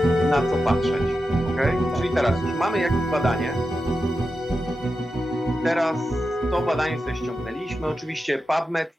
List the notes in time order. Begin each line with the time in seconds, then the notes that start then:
Already playing: A4 B4 F#5 B5
0.03 E1 E2 B3 G4
0.20 E2 B3 G4
0.35 E1 E2 B3 F#4 G4
0.51 E2 B3 G4
0.68 E1 E2 B3 G4
0.84 E2 B3 G4
0.99 E1 E2 B3 G4
1.31 E1 E2 B3 G4
1.47 E2 B3 G4
1.63 E1 E2 B3 F#4 G4 B4 F#5 B5
1.79 E2 B3 G4
1.96 E1 E2 B3 F#4
2.12 E2 B3 G4
2.27 E1 E2 B3 E4 G4
2.43 E2 B3 G4
2.75 E2 B3 F#4
2.90 E1 E2 B3 G4
3.23 E1 E2 B3 G4
3.39 E2 B3 G4
3.55 E1 E2 B3 F#4
3.70 E2 B3 G4
3.86 E1 E2 B3 G4
4.02 E2 B3 G4
4.17 E1 E2 B3 G4
4.50 E1 E2 B3 G4
4.67 E2 B3 G4
4.82 B1 B2 B3 F#4
4.97 B2 B3 F#4
5.13 B1 B2 B3 D#4
5.29 B2 B3 F#4
5.46 B1 B2 B3 F#4
5.61 B2 B3 F#4
5.93 B2 B3 D#4
6.08 B1 B2 B3 F#4 G#4
6.41 B1 B2 B3 F#4
6.58 B2 B3 F#4
6.73 B1 B2 B3 D#4 F#4
6.89 B2 B3 F#4
7.06 B1 B2 B3 F#4
7.21 B2 B3 F#4
7.38 B1 B2 B3 F#4
7.70 B1 B2 B3 F#4
7.85 B2 B3 F#4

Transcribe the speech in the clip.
na co patrzeć. ok? Tak. Czyli teraz już mamy jakieś badanie i teraz to badanie sobie ściągnęliśmy. Oczywiście PubMed